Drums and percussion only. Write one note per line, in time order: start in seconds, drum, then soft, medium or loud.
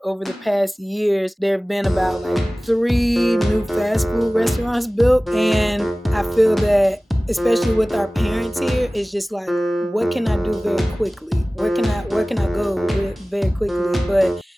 0.26 snare medium
0.26 clap loud
1.84 kick loud
1.84 closed hi-hat medium
1.84 crash medium
2.11 open hi-hat medium
2.37 kick loud
2.37 snare medium
2.37 clap loud
2.37 closed hi-hat medium
2.63 open hi-hat medium
2.89 kick loud
2.89 closed hi-hat medium
3.16 open hi-hat medium
3.42 kick loud
3.42 snare medium
3.42 clap loud
3.42 closed hi-hat medium
3.68 open hi-hat medium
3.94 kick loud
3.94 closed hi-hat medium
4.21 open hi-hat medium
4.47 kick loud
4.47 snare medium
4.47 clap loud
4.47 closed hi-hat medium
4.74 open hi-hat medium
5.00 kick loud
5.00 closed hi-hat medium
5.26 open hi-hat medium
5.52 kick loud
5.52 snare medium
5.52 clap loud
5.52 closed hi-hat medium
5.79 open hi-hat medium
6.05 kick loud
6.05 closed hi-hat medium
6.32 open hi-hat medium
6.58 kick loud
6.58 snare medium
6.58 clap loud
6.58 closed hi-hat medium
6.84 open hi-hat medium
7.10 kick loud
7.10 closed hi-hat medium
7.37 open hi-hat medium
7.63 kick loud
7.63 snare medium
7.63 clap loud
7.63 closed hi-hat medium
7.89 open hi-hat medium
8.16 kick loud
8.16 closed hi-hat medium
8.42 open hi-hat medium
8.68 kick loud
8.68 snare medium
8.68 clap loud
8.68 closed hi-hat medium
8.95 open hi-hat medium
10.26 kick loud
10.26 closed hi-hat medium
10.53 open hi-hat medium
10.79 kick loud
10.79 snare medium
10.79 clap loud
10.79 closed hi-hat medium
11.05 open hi-hat medium
11.31 kick loud
11.31 closed hi-hat medium
11.58 open hi-hat medium
11.84 kick loud
11.84 snare medium
11.84 clap loud
11.84 closed hi-hat medium
12.10 open hi-hat medium
12.37 kick loud
12.37 closed hi-hat medium
12.63 open hi-hat medium
12.89 kick loud
12.89 snare medium
12.89 clap loud
12.89 closed hi-hat medium
13.16 open hi-hat medium
13.42 kick loud
13.42 closed hi-hat medium
13.69 open hi-hat medium
13.95 kick loud
13.95 snare medium
13.95 clap loud
13.95 closed hi-hat medium
14.21 open hi-hat medium